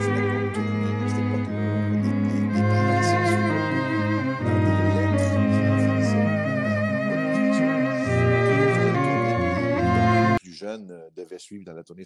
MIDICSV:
0, 0, Header, 1, 5, 480
1, 0, Start_track
1, 0, Key_signature, -4, "major"
1, 0, Tempo, 949367
1, 754, Tempo, 1056338
1, 1234, Time_signature, 3, 2, 24, 8
1, 1234, Tempo, 934579
1, 2194, Tempo, 914634
1, 3154, Tempo, 864553
1, 3634, Tempo, 953895
1, 4114, Tempo, 864553
1, 5397, End_track
2, 0, Start_track
2, 0, Title_t, "Cello"
2, 0, Program_c, 0, 42
2, 0, Note_on_c, 0, 59, 46
2, 217, Note_off_c, 0, 59, 0
2, 272, Note_on_c, 0, 58, 46
2, 512, Note_on_c, 0, 59, 42
2, 520, Note_off_c, 0, 58, 0
2, 753, Note_off_c, 0, 59, 0
2, 756, Note_on_c, 0, 63, 53
2, 989, Note_off_c, 0, 63, 0
2, 997, Note_on_c, 0, 61, 44
2, 1231, Note_off_c, 0, 61, 0
2, 1240, Note_on_c, 0, 72, 52
2, 2190, Note_on_c, 0, 75, 57
2, 2198, Note_off_c, 0, 72, 0
2, 4598, Note_on_c, 0, 73, 51
2, 4607, Note_off_c, 0, 75, 0
2, 5069, Note_on_c, 0, 72, 61
2, 5078, Note_off_c, 0, 73, 0
2, 5397, Note_off_c, 0, 72, 0
2, 5397, End_track
3, 0, Start_track
3, 0, Title_t, "Cello"
3, 0, Program_c, 1, 42
3, 0, Note_on_c, 1, 67, 69
3, 277, Note_on_c, 1, 68, 47
3, 285, Note_off_c, 1, 67, 0
3, 755, Note_off_c, 1, 68, 0
3, 758, Note_on_c, 1, 56, 60
3, 1235, Note_on_c, 1, 65, 85
3, 1242, Note_off_c, 1, 56, 0
3, 1717, Note_on_c, 1, 63, 59
3, 1725, Note_off_c, 1, 65, 0
3, 2079, Note_on_c, 1, 60, 60
3, 2087, Note_off_c, 1, 63, 0
3, 2189, Note_off_c, 1, 60, 0
3, 2192, Note_on_c, 1, 63, 73
3, 2568, Note_on_c, 1, 61, 67
3, 2576, Note_off_c, 1, 63, 0
3, 2684, Note_on_c, 1, 60, 70
3, 2692, Note_off_c, 1, 61, 0
3, 3050, Note_on_c, 1, 58, 62
3, 3058, Note_off_c, 1, 60, 0
3, 3154, Note_on_c, 1, 56, 61
3, 3163, Note_off_c, 1, 58, 0
3, 3630, Note_on_c, 1, 60, 77
3, 3638, Note_off_c, 1, 56, 0
3, 4112, Note_off_c, 1, 60, 0
3, 4114, Note_on_c, 1, 67, 89
3, 4599, Note_on_c, 1, 65, 67
3, 4608, Note_off_c, 1, 67, 0
3, 4956, Note_on_c, 1, 61, 76
3, 4964, Note_off_c, 1, 65, 0
3, 5069, Note_on_c, 1, 65, 87
3, 5077, Note_off_c, 1, 61, 0
3, 5397, Note_off_c, 1, 65, 0
3, 5397, End_track
4, 0, Start_track
4, 0, Title_t, "Cello"
4, 0, Program_c, 2, 42
4, 31, Note_on_c, 2, 59, 30
4, 274, Note_on_c, 2, 56, 36
4, 282, Note_off_c, 2, 59, 0
4, 510, Note_on_c, 2, 59, 36
4, 517, Note_off_c, 2, 56, 0
4, 748, Note_off_c, 2, 59, 0
4, 751, Note_on_c, 2, 56, 37
4, 992, Note_on_c, 2, 59, 37
4, 999, Note_off_c, 2, 56, 0
4, 1231, Note_off_c, 2, 59, 0
4, 1233, Note_on_c, 2, 44, 53
4, 1359, Note_on_c, 2, 48, 50
4, 1367, Note_off_c, 2, 44, 0
4, 1480, Note_on_c, 2, 51, 44
4, 1487, Note_off_c, 2, 48, 0
4, 1597, Note_on_c, 2, 56, 45
4, 1605, Note_off_c, 2, 51, 0
4, 1716, Note_on_c, 2, 51, 51
4, 1724, Note_off_c, 2, 56, 0
4, 1831, Note_on_c, 2, 48, 44
4, 1839, Note_off_c, 2, 51, 0
4, 1954, Note_on_c, 2, 44, 46
4, 1962, Note_off_c, 2, 48, 0
4, 2074, Note_on_c, 2, 48, 50
4, 2081, Note_off_c, 2, 44, 0
4, 2189, Note_off_c, 2, 48, 0
4, 2192, Note_on_c, 2, 46, 52
4, 2315, Note_on_c, 2, 51, 46
4, 2323, Note_off_c, 2, 46, 0
4, 2434, Note_on_c, 2, 55, 47
4, 2442, Note_off_c, 2, 51, 0
4, 2556, Note_on_c, 2, 58, 40
4, 2564, Note_off_c, 2, 55, 0
4, 2674, Note_off_c, 2, 58, 0
4, 2677, Note_on_c, 2, 44, 49
4, 2799, Note_on_c, 2, 48, 49
4, 2807, Note_off_c, 2, 44, 0
4, 2916, Note_on_c, 2, 51, 44
4, 2924, Note_off_c, 2, 48, 0
4, 3036, Note_on_c, 2, 56, 49
4, 3044, Note_off_c, 2, 51, 0
4, 3154, Note_on_c, 2, 51, 53
4, 3162, Note_off_c, 2, 56, 0
4, 3273, Note_on_c, 2, 48, 53
4, 3281, Note_off_c, 2, 51, 0
4, 3391, Note_on_c, 2, 44, 46
4, 3400, Note_off_c, 2, 48, 0
4, 3507, Note_on_c, 2, 48, 48
4, 3515, Note_off_c, 2, 44, 0
4, 3631, Note_on_c, 2, 51, 53
4, 3639, Note_off_c, 2, 48, 0
4, 3747, Note_on_c, 2, 56, 49
4, 3755, Note_off_c, 2, 51, 0
4, 3866, Note_on_c, 2, 51, 49
4, 3874, Note_off_c, 2, 56, 0
4, 3988, Note_on_c, 2, 48, 41
4, 3995, Note_off_c, 2, 51, 0
4, 4105, Note_off_c, 2, 48, 0
4, 4108, Note_on_c, 2, 41, 53
4, 4226, Note_on_c, 2, 46, 48
4, 4235, Note_off_c, 2, 41, 0
4, 4355, Note_on_c, 2, 49, 50
4, 4363, Note_off_c, 2, 46, 0
4, 4474, Note_on_c, 2, 53, 55
4, 4482, Note_off_c, 2, 49, 0
4, 4597, Note_on_c, 2, 49, 62
4, 4605, Note_off_c, 2, 53, 0
4, 4720, Note_on_c, 2, 46, 59
4, 4728, Note_off_c, 2, 49, 0
4, 4832, Note_on_c, 2, 41, 53
4, 4840, Note_off_c, 2, 46, 0
4, 4952, Note_on_c, 2, 46, 57
4, 4961, Note_off_c, 2, 41, 0
4, 5068, Note_off_c, 2, 46, 0
4, 5072, Note_on_c, 2, 41, 56
4, 5192, Note_on_c, 2, 45, 52
4, 5201, Note_off_c, 2, 41, 0
4, 5314, Note_on_c, 2, 48, 49
4, 5322, Note_off_c, 2, 45, 0
4, 5397, Note_off_c, 2, 48, 0
4, 5397, End_track
5, 0, Start_track
5, 0, Title_t, "Cello"
5, 0, Program_c, 3, 42
5, 0, Note_on_c, 3, 44, 46
5, 219, Note_off_c, 3, 44, 0
5, 275, Note_on_c, 3, 44, 45
5, 696, Note_off_c, 3, 44, 0
5, 753, Note_on_c, 3, 44, 43
5, 1179, Note_off_c, 3, 44, 0
5, 1234, Note_on_c, 3, 44, 57
5, 1638, Note_off_c, 3, 44, 0
5, 2189, Note_on_c, 3, 43, 59
5, 2594, Note_off_c, 3, 43, 0
5, 2674, Note_on_c, 3, 44, 65
5, 3074, Note_off_c, 3, 44, 0
5, 4111, Note_on_c, 3, 46, 67
5, 4521, Note_off_c, 3, 46, 0
5, 5072, Note_on_c, 3, 45, 61
5, 5397, Note_off_c, 3, 45, 0
5, 5397, End_track
0, 0, End_of_file